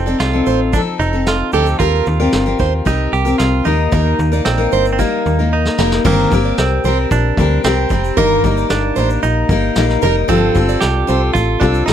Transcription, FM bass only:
Already playing: F1
0.21 C2
0.47 A1
1.00 F1
1.53 D2
1.80 D#2
2.07 D#2
2.34 G1
2.60 D#2
2.86 C2
3.13 C2
3.40 C2
3.67 D#2
3.93 D#2
4.19 D#2
4.47 A#1
4.73 G1
5.26 D#2
5.79 F1
6.05 G1
6.32 G1
6.58 C2
6.85 C2
7.11 A#1
7.38 D2
7.65 C2
7.91 F1
8.17 G1
8.44 G1
8.71 G1
8.98 A1
9.24 A#1
9.49 G1
9.77 A#1
10.03 F1
10.29 G1
10.56 G1
10.84 C2
11.10 C2
11.35 A1
11.62 C2
11.88 A1

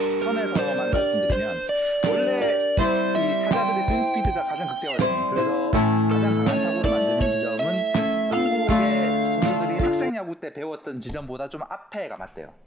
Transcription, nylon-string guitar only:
Already playing: G3 D4 G4 A#4
0.55 G3 D4 G4 A#4
0.92 D4 G4 A#4
2.03 G3 D4 G4 A#4
2.40 D4 G4 A#4
2.78 G3 C4 E4 C5
3.51 G3 C4 E4 C5
3.88 C4 E4 C5
4.99 G3 C4 E4 C5
5.36 C4 E4 C5
5.73 A2 E3 A3 C#4 E4 A4
6.46 A3 C#4 E4 A4
6.83 A3 E4 A4
7.94 A3 C#4 E4 A4
8.31 D4 F4 A4
8.68 D3 A3 D4 F4 A4
9.42 A3 D4 F4 A4
9.78 D4 F4 A4

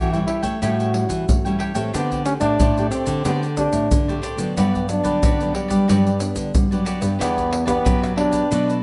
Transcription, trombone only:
Already playing: F#4
0.13 E4
0.27 E4
0.61 F#4
1.95 B3
2.26 C#4
2.40 D4
2.91 C4
3.25 B3
3.57 D4
4.57 B3
4.89 D4
5.55 G3
7.21 B3
7.67 B3
8.17 D4

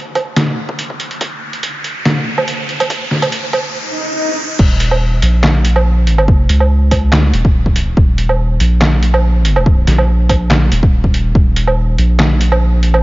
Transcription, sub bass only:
4.59 D#1
5.22 A#1
6.49 C#2
7.34 D#1
7.97 D#1
8.60 A#1
9.87 A#1
10.72 D#1
11.35 D#1
11.98 A#1
12.86 A1

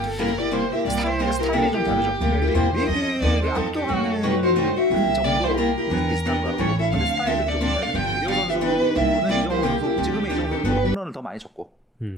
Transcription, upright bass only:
Already playing: G1
0.85 C2
1.86 G1
2.20 D2
2.54 E2
2.88 F2
3.21 D#2
3.55 F2
3.89 F#2
4.90 C2
5.91 E2
6.59 A1
6.92 D2
7.94 G1
8.95 C2
9.96 D2
10.63 G1

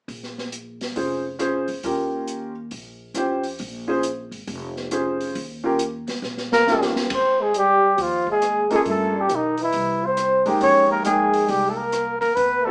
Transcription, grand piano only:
0.96 C#4 F4 G#4 C5
1.39 C#4 F4 G#4 C5
1.84 C#4 F4 G4 A#4
3.15 C#4 F4 G4 C5
3.88 C#4 F4 G#4 C5
4.91 C#4 F4 G#4 C5
5.64 C#4 F4 G4 A#4
6.67 C#4 F4 G4 A#4
8.71 A#3 C#4 F4 A4
10.46 G#3 A#3 D#4 G4
11.05 G#3 A#3 D#4 G5
12.66 B3 C4 E4

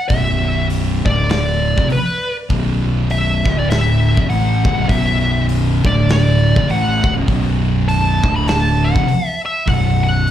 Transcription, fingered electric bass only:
0.10 B0
1.06 D1
1.78 F1
1.91 muted fingered electric bass stroke
2.50 B0
3.46 D1
4.18 F1
4.29 A1
4.65 D1
4.76 B0
4.89 B0
5.85 D1
6.56 F1
6.68 A1
7.04 D1
7.17 B0
7.28 B0
8.24 D1
8.95 F1
9.08 muted fingered electric bass stroke
9.68 B0

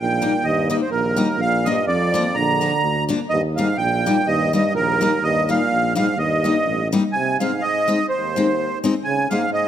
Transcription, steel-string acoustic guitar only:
0.22 G3 A#3 D#4
0.70 G3 A#3 D#4
1.16 G3 A#3 D#4
1.66 F3 A#3 D4
2.14 F3 A#3 D4
2.61 F3 A#3 D4
3.09 F3 A#3 D4
3.58 G3 A#3 D#4
4.06 G3 A#3 D#4
4.53 G3 A#3 D#4
5.01 G3 A#3 D#4
5.49 G3 A#3 D#4
5.95 G3 A#3 D#4
6.44 G3 A#3 D#4
6.92 G3 A#3 D#4
7.40 G#3 C4 D#4
7.88 G#3 C4 D#4
8.36 G#3 C4 D#4
8.84 G#3 C4 D#4
9.31 G#3 A#3 D#4

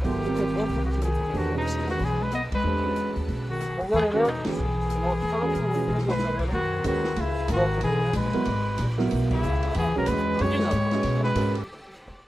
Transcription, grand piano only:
0.04 F#3 B3 E4 A4
0.25 G3 C4 F4 A#4
1.33 A3 D4 G4 C5
1.53 G#3 C#4 F#4 B4
2.64 A3 D4 G4 C5
2.84 G#3 C#4 F#4 B4
4.13 G#3 C#4 F#4 B4
4.45 G#3 C#4 F#4 B4
5.42 G#3 C#4 F#4 B4
5.75 G#3 C#4 F#4 B4
6.84 G#3 C#4 F#4 B4
8.33 F#3 B3 E4 A#4
8.98 F#3 B3 E4 A#4
9.96 G#3 C#4 F#4 B4
10.40 G#3 C#4 F#4 B4
10.93 G#3 C#4 F#4 B4
11.36 G#3 C#4 F#4 A#4

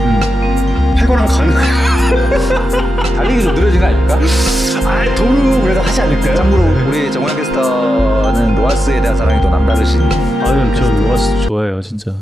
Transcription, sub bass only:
Already playing: G1
0.77 C#2
0.93 C#2
1.28 C#2
1.98 A#1
2.34 F1
3.60 C2
4.46 D#1
4.81 F1
5.16 F1
6.42 C2
6.57 F2
7.98 G1
9.24 C#2
10.10 F1
10.46 G1
10.80 G1

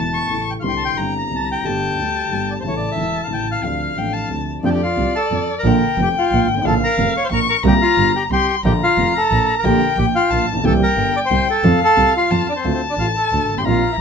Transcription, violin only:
Already playing: A5
0.14 C#6
0.63 C6
0.98 A#5
1.65 A5
2.63 A5
3.64 F5
3.98 G5
4.13 A5
4.63 D5
5.67 G5
6.65 F5
7.32 C#6
7.66 A#5
8.33 C6
8.66 A#5
9.65 G5
10.31 A5
10.65 G5
11.63 F5
12.31 A5
12.65 A5
13.58 C6
13.65 A#5

